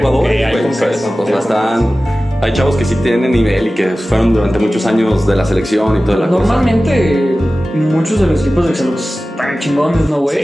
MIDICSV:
0, 0, Header, 1, 5, 480
1, 0, Start_track
1, 0, Tempo, 1016949
1, 1209, Time_signature, 4, 2, 24, 8
1, 4755, End_track
2, 0, Start_track
2, 0, Title_t, "Synth keys"
2, 0, Program_c, 0, 88
2, 0, Control_c, 0, 64, 127
2, 0, Note_on_c, 0, 46, 77
2, 0, Note_on_c, 0, 58, 71
2, 0, Note_on_c, 0, 60, 75
2, 0, Note_on_c, 0, 62, 72
2, 0, Note_on_c, 0, 69, 83
2, 0, Note_on_c, 0, 72, 90
2, 732, Note_on_c, 0, 81, 65
2, 959, Note_off_c, 0, 81, 0
2, 970, Note_on_c, 0, 77, 64
2, 1084, Note_off_c, 0, 77, 0
2, 1092, Note_on_c, 0, 74, 61
2, 1203, Note_on_c, 0, 54, 77
2, 1207, Note_on_c, 0, 61, 70
2, 1210, Note_on_c, 0, 65, 71
2, 1214, Note_on_c, 0, 68, 70
2, 1215, Note_off_c, 0, 46, 0
2, 1215, Control_c, 0, 64, 0
2, 1216, Note_off_c, 0, 62, 0
2, 1216, Note_off_c, 0, 69, 0
2, 1216, Note_on_c, 0, 69, 66
2, 1217, Note_off_c, 0, 58, 0
2, 1218, Note_off_c, 0, 72, 0
2, 1219, Note_off_c, 0, 60, 0
2, 1244, Note_off_c, 0, 69, 0
2, 1247, Note_on_c, 0, 70, 85
2, 1288, Control_c, 0, 64, 127
2, 1319, Note_off_c, 0, 74, 0
2, 1799, Note_off_c, 0, 54, 0
2, 1800, Note_off_c, 0, 61, 0
2, 1802, Note_off_c, 0, 65, 0
2, 1804, Note_off_c, 0, 68, 0
2, 1821, Note_off_c, 0, 70, 0
2, 2885, Note_on_c, 0, 54, 81
2, 2889, Note_on_c, 0, 61, 70
2, 2891, Note_on_c, 0, 65, 71
2, 2896, Note_on_c, 0, 68, 70
2, 2899, Note_on_c, 0, 70, 89
2, 3035, Note_off_c, 0, 54, 0
2, 3037, Note_off_c, 0, 61, 0
2, 3038, Note_off_c, 0, 65, 0
2, 3041, Note_off_c, 0, 68, 0
2, 3042, Note_off_c, 0, 70, 0
2, 3126, Note_on_c, 0, 54, 80
2, 3129, Note_on_c, 0, 61, 73
2, 3132, Note_on_c, 0, 65, 67
2, 3135, Note_on_c, 0, 68, 73
2, 3139, Note_on_c, 0, 72, 90
2, 3720, Note_off_c, 0, 54, 0
2, 3721, Note_off_c, 0, 61, 0
2, 3723, Note_off_c, 0, 65, 0
2, 3725, Note_off_c, 0, 68, 0
2, 3727, Note_off_c, 0, 72, 0
2, 4755, End_track
3, 0, Start_track
3, 0, Title_t, "Nylon-string guitar"
3, 0, Program_c, 1, 24
3, 0, Note_on_c, 1, 58, 82
3, 0, Note_on_c, 1, 62, 55
3, 11, Note_on_c, 1, 69, 60
3, 125, Note_off_c, 1, 62, 0
3, 131, Note_on_c, 1, 62, 57
3, 249, Note_off_c, 1, 58, 0
3, 251, Note_on_c, 1, 58, 84
3, 365, Note_off_c, 1, 62, 0
3, 371, Note_on_c, 1, 62, 61
3, 485, Note_off_c, 1, 69, 0
3, 491, Note_on_c, 1, 69, 59
3, 604, Note_off_c, 1, 62, 0
3, 610, Note_on_c, 1, 62, 54
3, 724, Note_off_c, 1, 69, 0
3, 730, Note_on_c, 1, 69, 60
3, 844, Note_off_c, 1, 62, 0
3, 850, Note_on_c, 1, 62, 52
3, 964, Note_off_c, 1, 69, 0
3, 969, Note_on_c, 1, 69, 57
3, 1083, Note_off_c, 1, 62, 0
3, 1089, Note_on_c, 1, 62, 59
3, 1209, Note_on_c, 1, 54, 82
3, 1257, Note_off_c, 1, 62, 0
3, 1257, Note_off_c, 1, 69, 0
3, 1327, Note_off_c, 1, 58, 0
3, 1329, Note_on_c, 1, 58, 59
3, 1449, Note_on_c, 1, 65, 61
3, 1568, Note_off_c, 1, 58, 0
3, 1570, Note_on_c, 1, 58, 54
3, 1687, Note_off_c, 1, 65, 0
3, 1689, Note_on_c, 1, 65, 60
3, 1807, Note_off_c, 1, 58, 0
3, 1809, Note_on_c, 1, 58, 58
3, 1927, Note_off_c, 1, 65, 0
3, 1929, Note_on_c, 1, 65, 60
3, 2048, Note_off_c, 1, 58, 0
3, 2050, Note_on_c, 1, 58, 57
3, 2164, Note_off_c, 1, 54, 0
3, 2169, Note_on_c, 1, 54, 86
3, 2289, Note_off_c, 1, 58, 0
3, 2291, Note_on_c, 1, 58, 61
3, 2408, Note_off_c, 1, 65, 0
3, 2410, Note_on_c, 1, 65, 61
3, 2527, Note_off_c, 1, 58, 0
3, 2529, Note_on_c, 1, 58, 56
3, 2647, Note_off_c, 1, 65, 0
3, 2649, Note_on_c, 1, 65, 59
3, 2766, Note_off_c, 1, 58, 0
3, 2768, Note_on_c, 1, 58, 54
3, 2888, Note_off_c, 1, 65, 0
3, 2890, Note_on_c, 1, 65, 59
3, 3007, Note_off_c, 1, 58, 0
3, 3009, Note_on_c, 1, 58, 59
3, 3123, Note_off_c, 1, 54, 0
3, 3129, Note_on_c, 1, 54, 81
3, 3247, Note_off_c, 1, 58, 0
3, 3249, Note_on_c, 1, 58, 58
3, 3367, Note_off_c, 1, 65, 0
3, 3369, Note_on_c, 1, 65, 61
3, 3487, Note_off_c, 1, 58, 0
3, 3489, Note_on_c, 1, 58, 56
3, 3607, Note_off_c, 1, 65, 0
3, 3609, Note_on_c, 1, 65, 60
3, 3727, Note_off_c, 1, 58, 0
3, 3729, Note_on_c, 1, 58, 56
3, 3848, Note_off_c, 1, 65, 0
3, 3850, Note_on_c, 1, 65, 63
3, 3967, Note_off_c, 1, 58, 0
3, 3969, Note_on_c, 1, 58, 58
3, 4084, Note_off_c, 1, 54, 0
3, 4090, Note_on_c, 1, 54, 79
3, 4208, Note_off_c, 1, 58, 0
3, 4210, Note_on_c, 1, 58, 62
3, 4327, Note_off_c, 1, 65, 0
3, 4329, Note_on_c, 1, 65, 60
3, 4448, Note_off_c, 1, 58, 0
3, 4449, Note_on_c, 1, 58, 54
3, 4569, Note_off_c, 1, 65, 0
3, 4571, Note_on_c, 1, 65, 63
3, 4687, Note_off_c, 1, 58, 0
3, 4689, Note_on_c, 1, 58, 58
3, 4755, Note_off_c, 1, 54, 0
3, 4755, Note_off_c, 1, 58, 0
3, 4755, Note_off_c, 1, 65, 0
3, 4755, End_track
4, 0, Start_track
4, 0, Title_t, "Fingered electric bass"
4, 0, Program_c, 2, 33
4, 11, Note_on_c, 2, 34, 92
4, 226, Note_off_c, 2, 34, 0
4, 852, Note_on_c, 2, 36, 92
4, 958, Note_off_c, 2, 36, 0
4, 973, Note_on_c, 2, 31, 83
4, 1187, Note_off_c, 2, 31, 0
4, 1213, Note_on_c, 2, 30, 100
4, 1427, Note_off_c, 2, 30, 0
4, 1574, Note_on_c, 2, 32, 78
4, 1680, Note_off_c, 2, 32, 0
4, 1934, Note_on_c, 2, 34, 90
4, 2148, Note_off_c, 2, 34, 0
4, 2413, Note_on_c, 2, 32, 88
4, 2627, Note_off_c, 2, 32, 0
4, 2773, Note_on_c, 2, 34, 85
4, 2879, Note_off_c, 2, 34, 0
4, 3012, Note_on_c, 2, 31, 86
4, 3118, Note_off_c, 2, 31, 0
4, 3131, Note_on_c, 2, 30, 106
4, 3346, Note_off_c, 2, 30, 0
4, 3492, Note_on_c, 2, 29, 86
4, 3599, Note_off_c, 2, 29, 0
4, 3852, Note_on_c, 2, 30, 91
4, 4066, Note_off_c, 2, 30, 0
4, 4692, Note_on_c, 2, 32, 83
4, 4755, Note_off_c, 2, 32, 0
4, 4755, End_track
5, 0, Start_track
5, 0, Title_t, "Muted fingered electric bass strokes"
5, 2653, Note_on_c, 9, 29, 49
5, 2700, Note_off_c, 9, 29, 0
5, 4755, End_track
0, 0, End_of_file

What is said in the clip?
qué, hay güey, ¿sabes? O sea, están. Hay chavos que sí tienen nivel y que fueron durante muchos años de la selección y toda la cosa. Normalmente, muchos de los equipos de Exalux están chingones, ¿no, güey?